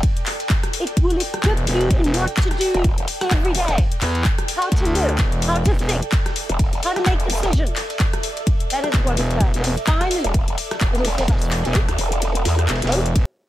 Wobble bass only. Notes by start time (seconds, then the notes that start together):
2.74 E1
2.98 E1
3.31 E1
3.68 E1
6.49 E1
6.73 E1
7.06 E1
7.43 E1
10.24 E1
10.48 E1
10.81 E1
11.18 E1
11.88 D2
11.98 E1
12.45 E2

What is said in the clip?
It will equip you in what to do every day, how to live, how to think, how to make decisions. That is what it does. And finally, it'll give us faith and hope